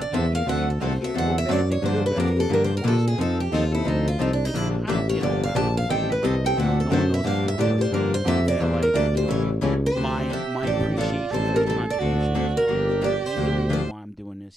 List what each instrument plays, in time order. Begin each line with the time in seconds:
0.01 steel-string acoustic guitar D5
0.12 tuba E2, steel-string acoustic guitar D3 F3 C4 D4 A4 E5
0.35 steel-string acoustic guitar F5
0.47 tuba D2, steel-string acoustic guitar D3 A3 C4 F#4 A4 F#5
0.70 steel-string acoustic guitar A4
0.81 tuba C2, steel-string acoustic guitar D3 A3 C4 F#4 A4 C5
1.01 tuba C2, steel-string acoustic guitar C4 F#4 A4 E5
1.14 tuba E2, steel-string acoustic guitar D3 A3 C4 F#4 A4
1.18 steel-string acoustic guitar F#5
1.38 steel-string acoustic guitar E5
1.48 tuba F#2, steel-string acoustic guitar D3 A3 C4 F#4 A4 D5
1.71 steel-string acoustic guitar C#5
1.82 tuba G2, steel-string acoustic guitar D3 F3 A#3 D4 G4 C5
2.06 steel-string acoustic guitar B4
2.16 tuba F2, steel-string acoustic guitar D3 F3 A#3 D4 G4 A#4
2.36 steel-string acoustic guitar A#3 D4 G4 A4
2.49 tuba G2, steel-string acoustic guitar D3 F3 A#3 D4 G4
2.53 steel-string acoustic guitar A#4
2.64 steel-string acoustic guitar C5
2.77 steel-string acoustic guitar A#4
2.84 tuba A#2, steel-string acoustic guitar D3 F3 A#3 D4 G4
2.88 steel-string acoustic guitar A4
3.07 steel-string acoustic guitar G#4
3.18 tuba F2, steel-string acoustic guitar F3 C4 D#4 A4
3.40 steel-string acoustic guitar G4
3.52 tuba D#2, steel-string acoustic guitar F3 C4 D#4 F4 A4
3.72 steel-string acoustic guitar C4 D#4 E4 A4
3.84 tuba D2, steel-string acoustic guitar F3 C4 D#4 A4
4.08 steel-string acoustic guitar F4
4.19 tuba C2, steel-string acoustic guitar F3 C4 D#4 A4
4.33 steel-string acoustic guitar D4
4.45 steel-string acoustic guitar D#4
4.54 tuba A#1, steel-string acoustic guitar D3 F3 A#3 D4 E4 G4
4.87 tuba A1, steel-string acoustic guitar D3 F3 A#3 D4 G4 E5
5.08 steel-string acoustic guitar A#3 D4 G4 C#5
5.20 tuba G1, steel-string acoustic guitar D3 F3 A#3 D4 G4 D5
5.43 steel-string acoustic guitar F5
5.54 tuba A#1, steel-string acoustic guitar D3 F3 A#3 D4 G4 A5
5.77 steel-string acoustic guitar F5
5.89 tuba A1, steel-string acoustic guitar D#3 G3 C4 G4 A4 G5
6.12 steel-string acoustic guitar B4
6.23 tuba C2, steel-string acoustic guitar D#3 G3 C4 G4 A4 D#5
6.44 steel-string acoustic guitar C4 G4 A4 G5
6.56 tuba D2, steel-string acoustic guitar D3 A3 C4 F#4 A4 F#5
6.80 steel-string acoustic guitar A4
6.90 tuba F#2, steel-string acoustic guitar D3 A3 C4 F#4 A4 C5
7.14 steel-string acoustic guitar E5
7.24 tuba G2, steel-string acoustic guitar D3 F3 A#3 D4 G4 F5
7.48 steel-string acoustic guitar E5
7.58 tuba A2, steel-string acoustic guitar D3 F3 A#3 D4 G4 D5
7.78 steel-string acoustic guitar A#3 D4 G4 C5
7.91 tuba G2, steel-string acoustic guitar D3 F3 A#3 D4 G4 A#4
8.14 steel-string acoustic guitar C5
8.25 tuba F2, steel-string acoustic guitar D3 F3 A#3 D4 G4 E5
8.48 steel-string acoustic guitar D5
8.60 tuba E2, steel-string acoustic guitar E3 G3 A#3 D4 E4 G4 A#4 C5
8.83 steel-string acoustic guitar A#4
8.93 tuba D2, steel-string acoustic guitar E3 G3 A#3 D4 E4 G4 A#4 D5
9.15 steel-string acoustic guitar A#3 D4 G4 C5
9.27 tuba A1, steel-string acoustic guitar C#3 E3 G3 A3 C#4 E4 G4 A4 C#5
9.61 tuba C#2, steel-string acoustic guitar C#3 E3 G3 A3 C#4 E4 G4 A4
9.86 steel-string acoustic guitar C5
9.96 tuba D2, steel-string acoustic guitar D3 F3 C4 D4 A4, soprano saxophone G4
10.17 steel-string acoustic guitar C4 D4 A4
10.29 steel-string acoustic guitar D3 F3 C4 D4 A4 E5
10.63 tuba A1, steel-string acoustic guitar D3 F3 C4 D4 A4
10.67 steel-string acoustic guitar D5
10.97 steel-string acoustic guitar D3 F3 C4 D4 A4 D5, soprano saxophone F4
11.31 tuba A1, steel-string acoustic guitar D#3 G3 C4 G4 A4 C5, soprano saxophone A4
11.53 steel-string acoustic guitar C4 G4 A4 A#4
11.66 steel-string acoustic guitar D#3 G3 C4 G4 A4
11.90 steel-string acoustic guitar D5
11.99 tuba D2, steel-string acoustic guitar D3 A3 C4 F#4 A4, soprano saxophone F#4
12.35 steel-string acoustic guitar D3 A3 C4 F#4 A4
12.57 steel-string acoustic guitar A#4
12.67 tuba G1, steel-string acoustic guitar D3 F3 A#3 D4 G4, soprano saxophone G4
12.89 steel-string acoustic guitar A#3 D4 G4
13.01 steel-string acoustic guitar D3 F3 A#3 D4 G4 D5
13.26 steel-string acoustic guitar C5
13.36 tuba D2, steel-string acoustic guitar D3 F3 A#3 D4 G4
13.69 steel-string acoustic guitar D3 F3 A#3 D4 G4 C5